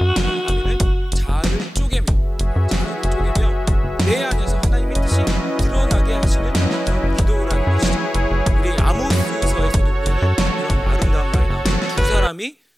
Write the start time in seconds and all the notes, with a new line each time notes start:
Already playing: F#4
0.01 F#2
0.16 F#1, snare, closed hi-hat
0.48 F#1, closed hi-hat
0.65 F#1
0.80 F#1, kick, closed hi-hat
1.12 F#1, closed hi-hat
1.28 F#1
1.44 F#1, snare, closed hi-hat
1.60 snare
1.76 F#1, closed hi-hat
1.92 F#1
2.08 F#1 F#3 F#4 G#4 B4 E5, kick, closed hi-hat
2.39 F#1, closed hi-hat
2.56 F#2
2.71 F#1, snare, closed hi-hat
3.03 F#1, closed hi-hat
3.20 F#1
3.35 F#1, kick, closed hi-hat
3.67 F#1, kick, closed hi-hat
3.84 F#1
3.99 F#2, snare, closed hi-hat
4.31 F#1, closed hi-hat
4.47 F#1
4.63 F#1 C#4 E4 D#5, kick, closed hi-hat
4.95 F#1, closed hi-hat
5.11 F#2
5.27 F#1, snare, closed hi-hat
5.59 F#1, kick, closed hi-hat
5.75 F#1
5.91 F#1, kick, closed hi-hat
6.23 F#1, kick, closed hi-hat
6.39 F#1
6.55 F#2, snare, closed hi-hat
6.71 snare
6.87 F#1, closed hi-hat
7.03 F#1
7.18 F#1 G#4 C#5, kick, closed hi-hat
7.51 F#1, closed hi-hat
7.67 F#2
7.83 F#1, snare, closed hi-hat
8.14 F#1, closed hi-hat
8.31 F#1
8.46 F#1, kick, closed hi-hat
8.78 F#1, kick, closed hi-hat
8.94 F#1
9.10 F#2, snare, closed hi-hat
9.42 F#1, closed hi-hat
9.58 F#1
9.74 F#1 F#4 A4, kick, closed hi-hat
10.06 F#1, closed hi-hat
10.22 F#2
10.38 F#1, snare, closed hi-hat
10.70 F#1, kick, closed hi-hat
10.86 F#1
11.02 F#1, kick, closed hi-hat
11.34 C#2, kick, closed hi-hat
11.49 F#1
11.65 F#1, snare, closed hi-hat
11.82 snare
11.97 F#1 B4, kick, closed hi-hat
12.14 F#1